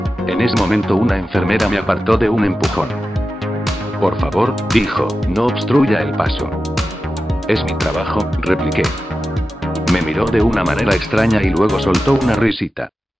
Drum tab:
HH |----------------|----------------|-x-x-x-x-x-x----|-x-x-x-x-x-x-x-x|
CP |----x-------x---|----x-------x---|----x-----------|----x-------x---|
SD |----o-------o---|----o-------o---|----o-----------|----o-------o---|
BD |o---o---o---o---|o---o---o---o---|o---o---o-------|o---o---o---o---|

HH |-x-x-x-x-x-x-x-x|-xox-xox-xox-xox|
CP |----x-------x---|----x-------x---|
SD |----o-------o---|----o-------o---|
BD |o---o---o---o---|o---o---o---o---|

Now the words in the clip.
En ese momento una enfermera me apartó de un empujón. Por favor, dijo, no obstruya el paso. Es mi trabajo, repliqué. Me miró de una manera extraña y luego soltó una risita.